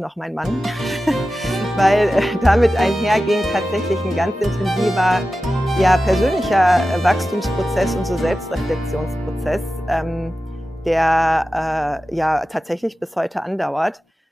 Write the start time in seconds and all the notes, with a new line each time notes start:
0.44 A#1 C3 F3 A#3 D4 F4 A#4
0.64 F5
0.77 C3 F3 A#3 D4 A#4 D5
1.11 C3 F3 A#3 D4 A#4 C5
1.30 D5
1.44 A#1 D3 F3 A#3 D4 G4
1.64 A#4
1.77 D3 F3 A#3 D4 G4 A#4
2.11 D3 F3 A#3 D4 G4
2.44 D#2 D#3 G3 A#3 D#4 G4 A4
2.61 F#5 G5
2.77 D#3 G3 A#3 D#4 G4 A#4 D#5
3.10 D#3 G3 A#3 D#4 G4 D5
3.29 D#5
3.43 F2 F3 C4 D#4 A4 C5
3.61 C5
3.75 F3 C4 D#4 A4 C5
4.10 F3 C4 D#4 A4
4.43 A#1 C3 F3 A#3 F4 A#4 D5
4.65 G5
4.76 C3 F3 A#3 F4 A#4 F5
5.10 C3 F3 A#3 F4 A#4 D#5
5.33 F5
5.43 C2 C3 G3 A#3 E4 G4 C5
5.67 G5
5.76 C3 G3 A#3 E4 G4
5.81 E5
6.09 C3 G3 A#3 E4 G4
6.13 D5
6.33 E5
6.42 F2 F3 C4 D#4 F4 A4
6.67 F5
6.76 F3 C4 D#4 A4 D5
7.09 F3 C4 D#4 A4
7.13 C5
7.34 A#4
7.44 A#1 D3 F3 A#3 D4 G4 A4
7.81 D3 F3 A#3 D4 A4
8.17 D3 F3 A#3 D4 A4
8.55 A#1 A#2 D3 F3 A#3 D4 F4 A4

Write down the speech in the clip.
noch mein Mann, weil äh, damit einher ging tatsächlich ein ganz intensiver ja persönlicher äh, Wachstumsprozess und so Selbstreflexionsprozess, ähm, der äh, ja tatsächlich bis heute andauert.